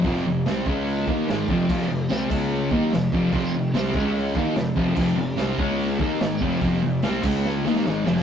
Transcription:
<<
  \new Staff \with { instrumentName = "Distorted electric guitar" } { \clef bass \time 4/4 \key f \minor \tempo 4 = 146 <f, c f>8 <f, c>8 <c g c'>8 <des aes des'>4 <ees bes ees'>8 <aes, ees aes>8 <f, c f>8 | <f, c f>8 <f, c>8 <c g c'>8 <des aes des'>4 <ees bes ees'>8 <f, c>8 <f, c f>8 | <f, c f>8 <f, c>8 <c g c'>8 <des aes des'>4 <ees bes ees'>8 <f, c>8 <f, c f>8 | <f, c f>8 <f, c>8 <c g c'>8 <des aes des'>4 <ees bes ees'>8 <aes, ees aes>8 <f, c f>8 |
<f, c f>8 <f, c>8 <c g c'>8 <des aes des'>4 <ees bes ees'>8 <aes, ees aes>8 <f, c f>8 | }
  \new Staff \with { instrumentName = "Fingered electric bass" } { \clef bass \time 4/4 \key f \minor f,,8 f,,8 c,8 des,4 ees,8 aes,,8 f,,8 | f,,8 f,,8 c,8 des,4 ees,8 f,,8 f,,8 | f,,8 f,,8 c,8 des,4 ees,8 f,,8 f,,8 | f,,8 f,,8 c,8 des,4 ees,8 aes,,8 f,,8 |
f,,8 f,,8 c,8 des,4 ees,8 aes,,8 f,,8 | }
  \new DrumStaff \with { instrumentName = "Drums" } \drummode { \time 4/4 <hho bd>16 sn8. <hho sn>8 bd8 hho8 bd8 <hho sn>8 bd8 | <cymc bd>16 sn8. <hho sn>8 <cymc bd>8 r8 bd8 <hho sn>8 bd8 | <hho bd>4 <hho sn>8 bd8 hho8 bd8 <hho sn>8 bd8 | <cymc bd>4 <hho sn>8 bd8 hho8 bd8 <hho sn>8 bd8 |
<hho bd>16 sn8. <hho sn>8 <cymc bd>8 sn8 sn16 sn16 sn8 sn16 sn16 | }
>>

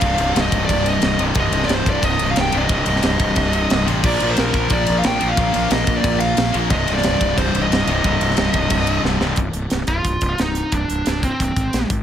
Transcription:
<<
  \new Staff \with { instrumentName = "Lead electric guitar" } { \time 4/4 \key c \minor \tempo 4 = 180 f''4 ees''8. d''8. ees''4 r8 | ees''8. d''16 c''8 d''8 ees''8. f''16 g''8 ees''8~ | ees''2.~ ees''8 r8 | d''8. c''16 bes'4 d''8. f''16 g''8. f''16~ |
f''4 ees''8. d''8. f''4 r8 | ees''8. d''4~ d''16 c''8. ees''8. ees''8~ | ees''2. r4 | r4. f'4. ees'4 |
d'4. c'2 r8 | }
  \new Staff \with { instrumentName = "Distorted electric guitar" } { \clef bass \time 4/4 \key c \minor <c, g, c>2.~ <c, g, c>8 <c, g, c>8 | <c, g, c>2.~ <c, g, c>8 <c, g, c>8 | <c, g, c>2.~ <c, g, c>8 <c, g, c>8 | <bes, f bes>2.~ <bes, f bes>8 <bes, f bes>8 |
<bes, f bes>2.~ <bes, f bes>8 <bes, f bes>8 | <c, g, c>2.~ <c, g, c>8 <c, g, c>8 | <c, g, c>2.~ <c, g, c>8 <c, g, c>8 | r1 |
r1 | }
  \new Staff \with { instrumentName = "Fingered electric bass" } { \clef bass \time 4/4 \key c \minor c,,8 c,,8 c,,8 c,,8 c,,4 c,,8 c,,8 | c,,8 c,,8 c,,8 c,,8 c,,8 c,,8 c,,8 c,,8 | c,,8 c,,8 c,,8 c,,8 c,,4 c,,8 a,,8 | bes,,8 bes,,8 bes,,8 bes,,8 bes,,8 bes,,8 bes,,8 bes,,8 |
bes,,8 bes,,8 bes,,8 bes,,8 bes,,4 bes,,8 bes,,8 | c,,8 c,,8 c,,8 c,,8 c,,8 c,,8 c,,8 c,,8 | c,,8 c,,8 c,,8 c,,8 c,,4 c,,8 c,,8 | c,,8 c,,8 c,,8 c,,8 c,,8 c,,8 c,,4 |
c,,8 c,,8 c,,4 c,,8 aes,,8 bes,,8 aes,,8 | }
  \new DrumStaff \with { instrumentName = "Drums" } \drummode { \time 4/4 <bd cymr>8 cymr8 <cymr sn>8 <bd cymr>8 <bd cymr>8 cymr8 <cymr sn>8 cymr8 | <bd cymr>8 cymr16 sn16 <cymr sn>8 <bd cymr>8 <bd cymr>8 cymr8 <cymr sn>8 cymr8 | <bd cymr>8 cymr16 sn16 <cymr sn>8 <bd cymr>8 <bd cymr>8 cymr8 <cymr sn>8 cymr8 | <cymc bd>8 cymr8 <cymr sn>8 <bd cymr>8 <bd cymr>8 cymr8 <cymr sn>8 cymr8 |
<bd cymr>8 cymr8 <cymr sn>8 <bd cymr>8 <bd cymr>8 cymr8 <cymr sn>8 cymr8 | <bd cymr>8 cymr16 sn16 <cymr sn>8 <bd cymr>8 <bd cymr>8 cymr8 <cymr sn>8 cymr8 | <bd cymr>8 cymr16 sn16 <cymr sn>8 <bd cymr>8 <bd cymr>8 cymr8 sn8 sn8 | <hh bd>8 hh8 <hh sn>8 <hh bd>8 <hh bd>8 <hh bd>8 <hh sn>8 hh8 |
<hh bd>8 hh8 <hh sn>8 <hh bd>8 <hh bd>8 <hh bd>8 <hh sn>8 <hh bd>8 | }
>>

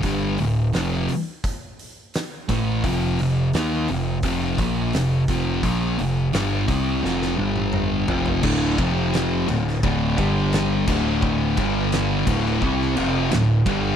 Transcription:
<<
  \new Staff \with { instrumentName = "Distorted electric guitar" } { \clef bass \time 4/4 \key d \phrygian \tempo 4 = 86 <g, d g>8 <d, a,>8 <f, c f>8 r2 <a, e a>8 | <f, c f>8 <f, c>8 <ees bes ees'>8 <f, c>8 <f, c f>8 <bes, f bes>8 <f, c>8 <f, c f>8 | <bes, f bes>8 <f, c>8 <g, d g>8 <c g c'>8 <f, c f>8 <g, d g>4 <f, c f>8 | <d, a, d>8 <f, c f>4 <d, a,>8 <d, a, d>8 <g, d g>4 <d, a, d>8~ |
<d, a, d>8 <g, d g>4 <d, a, d>8 <c g c'>8 <f, c f>8 <d, a,>8 <g, d g>8 | }
  \new Staff \with { instrumentName = "Distorted electric guitar" } { \clef bass \time 4/4 \key d \phrygian <g, d g>8 <d, a,>8 <f, c f>8 r2 <a, e a>8 | <f, c f>8 <f, c>8 <ees bes ees'>8 <f, c>8 <f, c f>8 <bes, f bes>8 <f, c>8 <f, c f>8 | <bes, f bes>8 <f, c>8 <g, d g>8 <c g c'>8 <f, c f>8 <g, d g>4 <f, c f>8 | <d, a, d>8 <f, c f>4 <d, a,>8 <d, a, d>8 <g, d g>4 <d, a, d>8~ |
<d, a, d>8 <g, d g>4 <d, a, d>8 <c g c'>8 <f, c f>8 <d, a,>8 <g, d g>8 | }
  \new Staff \with { instrumentName = "Distorted electric guitar" } { \clef bass \time 4/4 \key d \phrygian r1 | r1 | r1 | <d, a, d>8 <f, c f>4 <d, a,>8 <d, a, d>8 <g, d g>4 <d, a, d>8~ |
<d, a, d>8 <g, d g>4 <d, a, d>8 <c g c'>8 <f, c f>8 <d, a,>8 <g, d g>8 | }
  \new Staff \with { instrumentName = "Picked electric bass" } { \clef bass \time 4/4 \key d \phrygian g,,8 d,,8 f,,8 r2 a,,8 | f,,8 f,,8 ees,8 f,,8 f,,8 bes,,8 f,,8 f,,8 | bes,,8 f,,8 g,,8 c,8 f,,8 g,,4 f,,8 | d,,8 f,,4 d,,8 d,,8 g,,4 d,,8~ |
d,,8 g,,4 d,,8 c,8 f,,8 d,,8 g,,8 | }
  \new DrumStaff \with { instrumentName = "Drums" } \drummode { \time 4/4 <hho bd>8 hho8 <hho sn>8 hho8 <hho bd>8 hho8 <hho sn>8 <hho bd>8 | <hho bd>8 hho8 <hho sn>16 sn16 hho8 <hho bd>8 <hho bd>8 <hho sn>8 <hho bd>8 | <hho bd>8 hho8 <hho sn>8 <hho bd>8 sn16 sn8 tommh16 toml8 tomfh16 tomfh16 | <cymc bd>8 <bd cymr>8 <cymr sn>8 cymr16 sn16 <bd cymr>8 <bd cymr>8 <cymr sn>8 <cymc bd>8 |
bd8 <bd cymr>8 <cymr sn>8 <cymc bd>16 sn16 bd16 sn16 cymr8 <cymr sn>8 <bd cymr>8 | }
>>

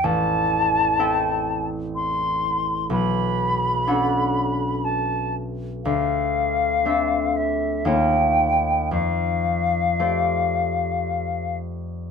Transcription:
<<
  \new Staff \with { instrumentName = "Flute" } { \time 3/4 \key f \lydian \tempo 4 = 60 a''4. r8 c'''4 | b''2 a''8 r8 | f''4. e''8 g''4 | f''2~ f''8 r8 | }
  \new Staff \with { instrumentName = "Harp" } { \time 3/4 \key f \lydian <a,, c'>4 <c' e' a' g''>2 | b,,4 <cis' d' a' fis''>2 | d,4 <c' d' a' e''>4 <ees, bes f' des'' ees''>4 | f,4 <a g' c'' d''>2 | }
>>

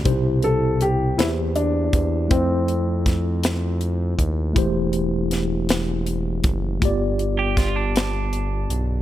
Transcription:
<<
  \new Staff \with { instrumentName = "Clean electric guitar" } { \time 6/8 \key c \major \tempo 4. = 53 r2. | r2. | r2. | r8. g'16 f'16 d'4. r16 | }
  \new Staff \with { instrumentName = "Grand piano" } { \time 6/8 \key c \major r8 a'8 g'8 e'8 d'4 | c'2~ c'8 r8 | r2. | r2. | }
  \new Staff \with { instrumentName = "Tine electric piano" } { \time 6/8 \key c \major <b, ees' e' g' c''>4. <bes e' g' c''>4. | <a e' f' c''>2. | <a e' g' c''>2. | <a b f' g' d''>2. | }
  \new Staff \with { instrumentName = "Tine electric piano" } { \clef bass \time 6/8 \key c \major c4. e4. | r2. | e4. r4. | g,4. r4. | }
  \new Staff \with { instrumentName = "Analog synth bass" } { \clef bass \time 6/8 \key c \major c,4. e,4 e,8 | f,2~ f,8 ees,8 | e,,2~ e,,8 fis,,8 | g,,2~ g,,8 b,,8 | }
  \new DrumStaff \with { instrumentName = "Drums" } \drummode { \time 6/8 <hh bd>8 hh8 hh8 <hh sn>8 hh8 <hh bd>8 | <hh bd>8 hh8 <hh bd sn>8 <hh sn>8 hh8 <hh bd>8 | <hh bd>8 hh8 <hh sn>8 <hh sn>8 hh8 <hh bd>8 | <hh bd>8 hh8 <hh bd sn>8 <hh sn>8 hh8 hh8 | }
>>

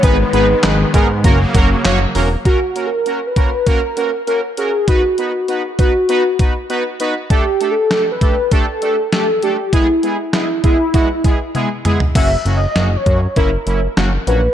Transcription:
<<
  \new Staff \with { instrumentName = "Soft synth lead" } { \time 4/4 \key fis \mixolydian \tempo 4 = 99 b'2 r2 | \tuplet 3/2 { fis'4 ais'8~ ais'8 b'4 } ais'4 ais'8 gis'8 | fis'4. fis'4. r4 | \tuplet 3/2 { g'4 a'8~ a'8 b'4 } a'4 a'8 g'8 |
e'4 e'8 e'4. r4 | \tuplet 3/2 { e''4 dis''8~ dis''8 cis''4 } ais'4 r8 b'8 | }
  \new Staff \with { instrumentName = "Analog polysynth" } { \time 4/4 \key fis \mixolydian <b dis' gis' b'>8 <b dis' gis' b'>8 <b dis' gis' b'>8 <b dis' gis' ais'>8 <ais cis' fis' ais'>8 <ais cis' fis' ais'>8 <ais cis' fis' cis''>8 <ais cis' fis' ais'>8 | <ais cis' fis' ais'>8 <ais cis' fis' ais'>8 <ais cis' fis' ais'>8 <ais cis' fis' ais'>8 <ais cis' fis' ais'>8 <ais cis' fis' ais'>8 <ais cis' fis' ais'>8 <ais cis' fis' ais'>8 | <b dis' fis' b'>8 <b dis' fis' b'>8 <b dis' fis' b'>8 <b dis' fis' b'>8 <b dis' fis' b'>8 <b dis' fis' b'>8 <b dis' fis' b'>8 <b dis' fis' b'>8 | <a d' g' a'>8 <a d' g' a'>8 <a d' g' a'>8 <a d' g' a'>8 <a d' g' a'>8 <a d' g' a'>8 <a d' g' a'>8 <a d' g' a'>8 |
<gis b e' gis'>8 <gis b e' gis'>8 <gis b e' gis'>8 <gis b e' gis'>8 <gis b e' fis'>8 <gis b e' gis'>8 <gis b e' gis'>8 <gis b e' gis'>8 | <fis ais cis' fis'>8 <fis ais cis' fis'>8 <fis ais cis' fis'>8 <fis ais cis' fis'>8 <fis ais cis' e'>8 <fis ais cis' e'>8 <fis ais cis' fis'>8 <fis ais cis' fis'>8 | }
  \new Staff \with { instrumentName = "Analog synth pad" } { \clef bass \time 4/4 \key fis \mixolydian <dis gis b>2 <cis fis ais>2 | r1 | r1 | r1 |
r1 | r1 | }
  \new Staff \with { instrumentName = "Analog synth bass" } { \clef bass \time 4/4 \key fis \mixolydian gis,,8 gis,,8 gis,,8 gis,8 fis,,8 fis,,8 fis,,8 e,,8 | r1 | r1 | r1 |
r1 | fis,,8 fis,,8 fis,,8 fis,8 fis,,8 fis,,8 fis,,8 ais,,8 | }
  \new DrumStaff \with { instrumentName = "Drums" } \drummode { \time 4/4 <hh bd>8 hh8 <hc hh sn>8 <hh bd>8 <hh bd>8 <hh bd>8 <hc hh sn>8 hho8 | <hh bd>8 hh8 hh8 <hh bd>8 <hh bd>8 hh8 hh8 hh8 | <hh bd>8 hh8 hh8 <hh bd>8 hh8 <hh bd>8 hh8 hh8 | <hh bd>8 hh8 <hh sn>8 <hh bd>8 <hh bd>8 hh8 <hh sn>8 hh8 |
<hh bd>8 hh8 <hh sn>8 <hh bd>8 <hh bd>8 <hh bd>8 <hh tommh>8 <hh toml>16 tomfh16 | <cymc bd>8 hh8 <hh sn>8 <hh bd>8 <hh bd>8 hh8 <hh sn>8 hh8 | }
>>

